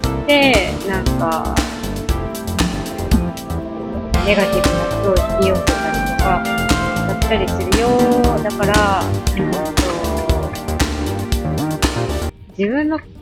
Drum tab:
CC |----------------|----------------|x---------------|----------------|
HH |x-xx-xxxxxxx-xxx|x-xx-xxxx-xx----|-xxx-xxxxxxx-xxx|x-xx-xxxx-xx-xxx|
CP |----x-------x---|----x-----------|----x-------x---|----x-------x---|
SD |----o-------o---|----o-----------|----o-------o---|----o-------o---|
BD |o---o---o---o---|o---o---o-------|o---o---o---o---|o---o---o---o---|

CC |----------------|----------------|
HH |xxxx-xxxx-xx--xx|xxxx--xxx-xx--ox|
CP |----x-------x---|----x-------x---|
SD |----o-------o---|----o-------o---|
BD |o---o---o---o---|o---o---o---o---|